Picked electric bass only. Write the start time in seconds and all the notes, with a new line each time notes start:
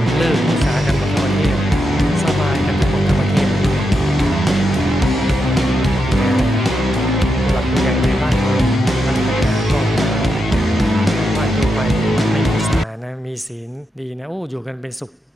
0.07 B1
0.33 A1
0.62 G1
0.89 G1
1.17 G1
1.45 G1
1.72 D2
2.00 E2
2.28 G1
2.56 E1
2.82 G1
3.10 G1
3.37 G1
3.64 G1
3.93 D2
4.20 E2
4.47 G1
4.75 E1
5.02 C2
5.29 C2
5.57 C2
5.85 C2
6.12 G2
6.40 A2
6.69 C2
6.95 A1
7.23 C2
7.50 C2
7.79 C2
8.05 C2
8.33 G2
8.60 A2
8.88 C2
9.16 G#1
9.43 A1
9.70 A1
9.97 A1
10.25 A1
10.52 E2
10.80 G2
11.07 A1
11.34 G1
11.63 A1
11.90 A1
12.17 A1
12.45 A1
12.73 E2